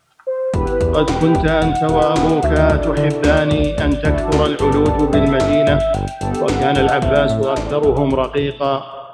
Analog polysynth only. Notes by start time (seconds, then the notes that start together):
0.54 B3 E4 G4 B4
1.89 B3 E4 G4 B4
2.43 D4 E4 F#4 A4
4.05 D4 E4 F#4 A4
4.59 B3 D4 G4 A4
6.21 B3 D4 G4 A4
6.75 B3 D4 G4 A4
7.02 A3 C4 E4 A4
8.37 A3 C4 E4 A4
8.91 A3 C4 E4 C5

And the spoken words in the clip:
قد كنت أنت وأبوك تحبان أن تكثر العلوج بالمدينة وكان العباس أكثرهم رقيقا